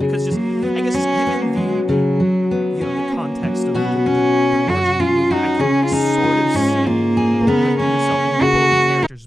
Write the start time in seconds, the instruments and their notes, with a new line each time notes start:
Already playing: steel-string acoustic guitar F#3
0.00 steel-string acoustic guitar C#3
0.31 steel-string acoustic guitar F#3, cello A#3
0.63 steel-string acoustic guitar B3, cello B3
0.94 cello C#4, steel-string acoustic guitar C#4
1.27 steel-string acoustic guitar B3
1.41 cello A#3
1.56 steel-string acoustic guitar F#3, cello G#3
1.87 steel-string acoustic guitar C#3, cello F#3
2.20 steel-string acoustic guitar F#3
2.51 steel-string acoustic guitar B3
2.81 steel-string acoustic guitar C#4, cello C#4
3.12 cello A#3
3.43 steel-string acoustic guitar F#3
3.75 steel-string acoustic guitar B2 F#4, cello B3
3.98 cello B3
4.06 steel-string acoustic guitar C#4, cello C#4
4.67 steel-string acoustic guitar F#2, cello F#4
5.00 steel-string acoustic guitar C#4, cello F4
5.31 cello D#4, steel-string acoustic guitar F#4
5.59 steel-string acoustic guitar C#3 G#4, cello C#4
5.84 cello F4
5.92 steel-string acoustic guitar C#4, cello D#4
6.23 steel-string acoustic guitar F4
6.54 steel-string acoustic guitar G#2, cello C#4
6.86 cello A#3, steel-string acoustic guitar F4
7.17 steel-string acoustic guitar G#4
7.47 steel-string acoustic guitar C#3 A#4, cello B3
7.79 steel-string acoustic guitar A#3, cello C#4
8.11 steel-string acoustic guitar C#4
8.41 steel-string acoustic guitar C#3, cello F#4
8.72 steel-string acoustic guitar C#4
9.03 cello D#4, steel-string acoustic guitar A#4